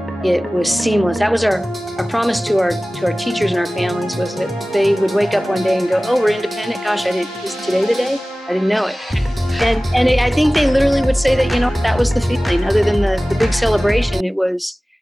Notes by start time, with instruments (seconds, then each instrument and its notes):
Already playing: analog synth pad F2 D#3 G#3 D#4 C#5, synth drone F2, supersaw synth C#4, ambient pad G#4 C#5 F5
0.08 synth arpeggio sound D#4, cross-stick
0.21 synth arpeggio sound D#5
0.32 synth arpeggio sound D#4
0.44 synth arpeggio sound G#4, cross-stick
0.56 supersaw synth A#3, synth arpeggio sound F4
0.68 synth arpeggio sound C#5
0.80 synth arpeggio sound D#4, cross-stick
0.92 synth arpeggio sound D#5
1.04 synth arpeggio sound D#4
1.16 synth arpeggio sound G#4, cross-stick
1.27 synth arpeggio sound D#4
1.40 synth arpeggio sound C#5
1.51 analog synth pad F3 G#3 C4 G#4, ambient pad F4, synth arpeggio sound F4, supersaw synth F4, closed hi-hat, mid tom, tambourine, riser
1.63 synth arpeggio sound F4, closed hi-hat, mid tom
1.74 analog synth pad F3 C4, synth arpeggio sound F4, open hi-hat, tambourine
1.79 ambient pad A#4
1.87 synth arpeggio sound F5, ambient pad G#5, closed hi-hat, tambourine
1.99 synth arpeggio sound F4, ambient pad D#5, closed hi-hat, mid tom, tambourine
2.11 synth arpeggio sound G#5, closed hi-hat
2.23 synth arpeggio sound F4, supersaw synth F4, open hi-hat, tambourine
2.35 synth arpeggio sound C5, closed hi-hat, mid tom, tambourine
2.46 synth arpeggio sound G#4, closed hi-hat, mid tom, tambourine
2.59 synth arpeggio sound F5, closed hi-hat
2.70 synth arpeggio sound F4, mid tom, open hi-hat, tambourine
2.83 synth arpeggio sound G#5, closed hi-hat, tambourine
2.94 synth arpeggio sound F4, supersaw synth F4, closed hi-hat, mid tom, tambourine
3.06 synth arpeggio sound C5, closed hi-hat, mid tom
3.18 synth arpeggio sound F4, open hi-hat, tambourine
3.30 synth arpeggio sound F5, closed hi-hat, tambourine
3.41 synth arpeggio sound F4, closed hi-hat, mid tom, tambourine
3.54 synth arpeggio sound F4, closed hi-hat
3.65 analog synth pad F3 C4 F4, synth arpeggio sound F4, supersaw synth G#4, open hi-hat, tambourine
3.78 synth arpeggio sound F5, closed hi-hat, mid tom, tambourine
3.89 synth arpeggio sound F4, closed hi-hat, mid tom, tambourine
4.02 synth arpeggio sound G#5, closed hi-hat
4.13 synth arpeggio sound F4, mid tom, open hi-hat, tambourine
4.25 synth arpeggio sound C5, closed hi-hat, tambourine
4.36 synth arpeggio sound G#4, supersaw synth A#4, closed hi-hat, mid tom, tambourine
4.49 synth arpeggio sound F5, closed hi-hat, mid tom
4.61 synth arpeggio sound F4, open hi-hat, tambourine
4.73 synth arpeggio sound G#5, closed hi-hat, tambourine
4.84 synth arpeggio sound F4, closed hi-hat, mid tom, tambourine
4.97 synth arpeggio sound C5, closed hi-hat
5.08 synth arpeggio sound F4, open hi-hat, tambourine
5.20 synth arpeggio sound F5, closed hi-hat, mid tom, tambourine
5.32 supersaw synth F4, synth arpeggio sound F4, closed hi-hat, mid tom, tambourine
5.44 synth arpeggio sound F4, closed hi-hat
5.56 analog synth pad F3 C4 F4, synth arpeggio sound F4, mid tom, open hi-hat, tambourine
5.68 synth arpeggio sound F5, closed hi-hat, tambourine
5.79 synth arpeggio sound F4, closed hi-hat, mid tom, tambourine
5.92 synth arpeggio sound G#5, closed hi-hat, mid tom
6.03 synth arpeggio sound F4, supersaw synth F4, open hi-hat, mid tom, tambourine
6.16 synth arpeggio sound C5, closed hi-hat, tambourine
6.27 synth arpeggio sound G#4, closed hi-hat, mid tom, tambourine
6.36 ambient pad F5, synth arpeggio sound F5, closed hi-hat
6.51 synth arpeggio sound F4, open hi-hat, mid tom, tambourine
6.63 synth arpeggio sound G#5, closed hi-hat, mid tom, tambourine
6.75 supersaw synth F4, synth arpeggio sound F4, closed hi-hat, mid tom, tambourine
6.87 synth arpeggio sound C5, closed hi-hat
6.99 synth arpeggio sound F4, mid tom, open hi-hat, tambourine
7.11 synth arpeggio sound F5, closed hi-hat, tambourine
7.23 synth arpeggio sound F4, closed hi-hat, mid tom, tambourine
7.35 synth arpeggio sound F4, closed hi-hat, mid tom
7.46 supersaw synth C4, synth arpeggio sound F4, open hi-hat, mid tom, tambourine
7.59 synth arpeggio sound F5, closed hi-hat, mid tom, tambourine
7.70 synth arpeggio sound F4, closed hi-hat, mid tom, tambourine
7.83 synth arpeggio sound G#5, closed hi-hat, mid tom
7.94 synth arpeggio sound F4, open hi-hat, mid tom, tambourine
8.06 synth arpeggio sound C5, closed hi-hat, mid tom, tambourine
8.18 supersaw synth C4, reverse cymbal
8.65 high tom
8.78 high tom
9.02 mid tom
9.13 analog synth bass F1, analog synth pad C3 F3 G#3 F4, supersaw synth F4, synth arpeggio sound F4, kick, closed hi-hat, crash, tambourine, sub drop
9.25 synth arpeggio sound F4, cross-stick, closed hi-hat
9.37 analog synth bass F1, analog synth pad F3 C4 F4, synth arpeggio sound F4, ambient pad D#5, open hi-hat, tambourine
9.49 analog synth bass F1, synth arpeggio sound F5, closed hi-hat, tambourine
9.61 analog synth bass F2, synth arpeggio sound F4, kick, cross-stick, clap, closed hi-hat, tambourine
9.73 synth arpeggio sound G#5, closed hi-hat
9.84 analog synth bass F1, supersaw synth F4, synth arpeggio sound F4, open hi-hat, tambourine
9.97 analog synth bass F1, synth arpeggio sound C5, cross-stick, closed hi-hat, tambourine
10.08 analog synth bass F1, synth arpeggio sound G#4, kick, closed hi-hat, tambourine
10.21 analog synth bass F1, synth arpeggio sound F5, closed hi-hat, mid tom
10.32 analog synth bass F1, synth arpeggio sound F4, cross-stick, open hi-hat, tambourine
10.45 analog synth bass F1, synth arpeggio sound G#5, closed hi-hat, tambourine
10.56 analog synth bass F2, supersaw synth F4, synth arpeggio sound F4, kick, clap, closed hi-hat, tambourine
10.68 synth arpeggio sound C5, cross-stick, closed hi-hat, mid tom
10.80 analog synth bass F1, synth arpeggio sound F4, open hi-hat, tambourine
10.92 analog synth bass F1, synth arpeggio sound F5, closed hi-hat, tambourine
11.04 analog synth bass F1, synth arpeggio sound F4, kick, cross-stick, closed hi-hat, tambourine
11.16 synth arpeggio sound F4, closed hi-hat
11.27 analog synth bass F1, analog synth pad F3 C4 F4, synth arpeggio sound F4, supersaw synth G#4, mid tom, open hi-hat, tambourine
11.40 analog synth bass F1, synth arpeggio sound F5, cross-stick, closed hi-hat, tambourine
11.51 analog synth bass F2, synth arpeggio sound F4, kick, clap, closed hi-hat, tambourine
11.64 synth arpeggio sound G#5, closed hi-hat
11.75 analog synth bass D#1, synth arpeggio sound F4, cross-stick, open hi-hat, tambourine
11.87 analog synth bass D#1, synth arpeggio sound C5, closed hi-hat, tambourine
11.99 analog synth bass F1, synth arpeggio sound G#4, supersaw synth A#4, kick, closed hi-hat, tambourine
12.11 analog synth bass F1, synth arpeggio sound F5, cross-stick, closed hi-hat
12.22 analog synth bass F1, synth arpeggio sound F4, mid tom, open hi-hat, tambourine
12.35 analog synth bass F1, synth arpeggio sound G#5, closed hi-hat, tambourine
12.46 analog synth bass F1, synth arpeggio sound F4, kick, cross-stick, clap, closed hi-hat, tambourine
12.59 synth arpeggio sound C5, closed hi-hat
12.70 analog synth bass F1, analog synth pad F3 C4 F4, synth arpeggio sound F4, mid tom, open hi-hat, tambourine
12.83 analog synth bass F1, synth arpeggio sound F5, cross-stick, closed hi-hat, tambourine
12.94 analog synth bass F1, analog synth pad D#4, supersaw synth F4, synth arpeggio sound F4, kick, closed hi-hat, tambourine
13.06 synth arpeggio sound F4, closed hi-hat
13.18 analog synth bass F1, analog synth pad F3 C4 F4, synth arpeggio sound F4, cross-stick, open hi-hat, tambourine
13.30 analog synth bass F1, synth arpeggio sound F5, closed hi-hat, tambourine
13.42 analog synth bass F2, synth arpeggio sound F4, kick, clap, closed hi-hat, tambourine
13.54 synth arpeggio sound G#5, cross-stick, closed hi-hat
13.65 analog synth bass F1, supersaw synth F4, synth arpeggio sound F4, open hi-hat, tambourine
13.78 analog synth bass F1, synth arpeggio sound C5, closed hi-hat, tambourine
13.89 analog synth bass F1, synth arpeggio sound G#4, kick, cross-stick, closed hi-hat, tambourine
14.02 analog synth bass F1, synth arpeggio sound F5, closed hi-hat, mid tom
14.13 analog synth bass F1, synth arpeggio sound F4, open hi-hat, tambourine